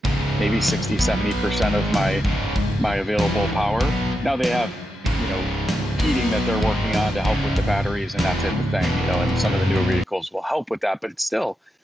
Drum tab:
CC |x---x---x---x---|x---x---x---x---|x---x-x-x---x---|x---x-----------|
SD |----o-------o---|----o-------o---|----o-------o---|----o---o-------|
T1 |----------------|----------------|----------------|----------oo----|
T2 |----------------|----------------|----------------|------------o---|
FT |----------------|----------------|----------------|--------------oo|
BD |o-----o---o---o-|o-------o-------|o-----o---o---o-|o---------------|